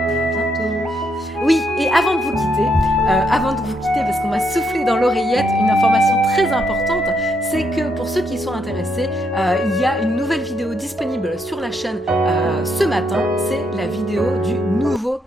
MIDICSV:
0, 0, Header, 1, 3, 480
1, 0, Start_track
1, 0, Tempo, 991736
1, 1130, Time_signature, 3, 2, 24, 8
1, 1607, Tempo, 1016949
1, 2567, Tempo, 1088929
1, 3527, Tempo, 1171875
1, 4487, Tempo, 1113173
1, 5447, Tempo, 1032702
1, 6775, End_track
2, 0, Start_track
2, 0, Title_t, "Flute"
2, 0, Program_c, 0, 73
2, 0, Note_on_c, 0, 76, 82
2, 411, Note_on_c, 0, 83, 61
2, 418, Note_off_c, 0, 76, 0
2, 568, Note_off_c, 0, 83, 0
2, 650, Note_on_c, 0, 80, 73
2, 1135, Note_on_c, 0, 81, 75
2, 1142, Note_off_c, 0, 80, 0
2, 1739, Note_off_c, 0, 81, 0
2, 1843, Note_on_c, 0, 78, 57
2, 2076, Note_off_c, 0, 78, 0
2, 2079, Note_on_c, 0, 78, 62
2, 2569, Note_on_c, 0, 79, 69
2, 2576, Note_off_c, 0, 78, 0
2, 3045, Note_on_c, 0, 76, 58
2, 3052, Note_off_c, 0, 79, 0
2, 3528, Note_on_c, 0, 75, 44
2, 3534, Note_off_c, 0, 76, 0
2, 3871, Note_off_c, 0, 75, 0
2, 4000, Note_on_c, 0, 73, 56
2, 4956, Note_off_c, 0, 73, 0
2, 6775, End_track
3, 0, Start_track
3, 0, Title_t, "Grand piano"
3, 0, Program_c, 1, 0
3, 0, Control_c, 1, 64, 127
3, 0, Note_on_c, 1, 40, 49
3, 0, Note_on_c, 1, 64, 38
3, 9, Note_on_c, 1, 68, 46
3, 103, Note_off_c, 1, 64, 0
3, 166, Note_on_c, 1, 64, 41
3, 266, Note_off_c, 1, 68, 0
3, 334, Note_on_c, 1, 68, 35
3, 426, Note_off_c, 1, 64, 0
3, 492, Note_on_c, 1, 64, 34
3, 591, Note_off_c, 1, 68, 0
3, 654, Note_on_c, 1, 68, 42
3, 748, Note_off_c, 1, 64, 0
3, 814, Note_on_c, 1, 66, 36
3, 908, Note_off_c, 1, 68, 0
3, 975, Note_on_c, 1, 68, 43
3, 1067, Note_off_c, 1, 66, 0
3, 1112, Note_off_c, 1, 40, 0
3, 1129, Note_on_c, 1, 38, 51
3, 1133, Note_off_c, 1, 68, 0
3, 1140, Control_c, 1, 64, 0
3, 1210, Control_c, 1, 64, 127
3, 1290, Note_on_c, 1, 64, 39
3, 1444, Note_on_c, 1, 69, 42
3, 1544, Note_off_c, 1, 64, 0
3, 1606, Note_on_c, 1, 64, 34
3, 1699, Note_off_c, 1, 69, 0
3, 1759, Note_on_c, 1, 69, 33
3, 1859, Note_off_c, 1, 64, 0
3, 1923, Note_on_c, 1, 64, 37
3, 2017, Note_off_c, 1, 69, 0
3, 2084, Note_on_c, 1, 69, 40
3, 2179, Note_off_c, 1, 64, 0
3, 2246, Note_on_c, 1, 66, 34
3, 2340, Note_off_c, 1, 69, 0
3, 2403, Note_on_c, 1, 69, 42
3, 2503, Note_off_c, 1, 66, 0
3, 2547, Note_off_c, 1, 38, 0
3, 2567, Note_off_c, 1, 69, 0
3, 2569, Note_on_c, 1, 43, 46
3, 2574, Control_c, 1, 64, 0
3, 2662, Control_c, 1, 64, 127
3, 2725, Note_on_c, 1, 62, 35
3, 2884, Note_on_c, 1, 71, 39
3, 2980, Note_off_c, 1, 62, 0
3, 3045, Note_on_c, 1, 62, 30
3, 3140, Note_off_c, 1, 71, 0
3, 3200, Note_on_c, 1, 71, 32
3, 3301, Note_off_c, 1, 62, 0
3, 3363, Note_on_c, 1, 62, 29
3, 3460, Note_off_c, 1, 71, 0
3, 3511, Note_off_c, 1, 43, 0
3, 3527, Note_off_c, 1, 62, 0
3, 3529, Note_on_c, 1, 40, 41
3, 3535, Control_c, 1, 64, 0
3, 3601, Control_c, 1, 64, 127
3, 3685, Note_on_c, 1, 64, 28
3, 3840, Note_on_c, 1, 68, 27
3, 3841, Note_on_c, 1, 71, 30
3, 3939, Note_off_c, 1, 64, 0
3, 3986, Note_off_c, 1, 68, 0
3, 3987, Note_off_c, 1, 71, 0
3, 3990, Note_off_c, 1, 40, 0
3, 4001, Note_on_c, 1, 42, 38
3, 4012, Control_c, 1, 64, 0
3, 4080, Control_c, 1, 64, 127
3, 4167, Note_on_c, 1, 63, 32
3, 4323, Note_on_c, 1, 69, 34
3, 4424, Note_off_c, 1, 63, 0
3, 4483, Note_on_c, 1, 63, 28
3, 4585, Note_off_c, 1, 69, 0
3, 4650, Note_on_c, 1, 69, 26
3, 4749, Note_off_c, 1, 63, 0
3, 4815, Note_on_c, 1, 63, 25
3, 4910, Note_off_c, 1, 69, 0
3, 4964, Note_on_c, 1, 76, 54
3, 4970, Note_on_c, 1, 69, 36
3, 4971, Note_on_c, 1, 73, 40
3, 5069, Note_off_c, 1, 63, 0
3, 5128, Note_on_c, 1, 66, 26
3, 5228, Note_off_c, 1, 69, 0
3, 5289, Note_on_c, 1, 69, 31
3, 5384, Note_off_c, 1, 66, 0
3, 5429, Note_off_c, 1, 73, 0
3, 5430, Note_off_c, 1, 42, 0
3, 5435, Note_on_c, 1, 78, 74
3, 5439, Note_on_c, 1, 42, 53
3, 5439, Note_on_c, 1, 75, 63
3, 5441, Note_on_c, 1, 66, 60
3, 5442, Note_on_c, 1, 71, 61
3, 5443, Note_off_c, 1, 76, 0
3, 5446, Note_off_c, 1, 69, 0
3, 5457, Control_c, 1, 64, 0
3, 5540, Control_c, 1, 64, 127
3, 5605, Note_on_c, 1, 57, 39
3, 5764, Note_off_c, 1, 66, 0
3, 5771, Note_on_c, 1, 66, 49
3, 5871, Note_off_c, 1, 57, 0
3, 5916, Note_off_c, 1, 75, 0
3, 5917, Note_off_c, 1, 71, 0
3, 5930, Note_on_c, 1, 75, 79
3, 5933, Note_off_c, 1, 78, 0
3, 5933, Note_on_c, 1, 71, 62
3, 5937, Note_on_c, 1, 57, 41
3, 5937, Note_on_c, 1, 68, 58
3, 6034, Note_off_c, 1, 66, 0
3, 6098, Note_on_c, 1, 66, 41
3, 6195, Note_off_c, 1, 57, 0
3, 6256, Note_on_c, 1, 57, 37
3, 6353, Note_off_c, 1, 66, 0
3, 6393, Note_off_c, 1, 42, 0
3, 6395, Note_off_c, 1, 71, 0
3, 6397, Note_off_c, 1, 68, 0
3, 6405, Note_on_c, 1, 73, 51
3, 6411, Note_on_c, 1, 42, 50
3, 6411, Note_on_c, 1, 66, 42
3, 6411, Note_on_c, 1, 69, 44
3, 6412, Note_off_c, 1, 75, 0
3, 6415, Note_off_c, 1, 57, 0
3, 6423, Control_c, 1, 64, 0
3, 6501, Control_c, 1, 64, 127
3, 6566, Note_on_c, 1, 56, 38
3, 6722, Note_on_c, 1, 64, 38
3, 6724, Note_on_c, 1, 68, 45
3, 6775, Note_off_c, 1, 42, 0
3, 6775, Note_off_c, 1, 56, 0
3, 6775, Note_off_c, 1, 64, 0
3, 6775, Note_off_c, 1, 66, 0
3, 6775, Note_off_c, 1, 68, 0
3, 6775, Note_off_c, 1, 69, 0
3, 6775, Note_off_c, 1, 73, 0
3, 6775, End_track
0, 0, End_of_file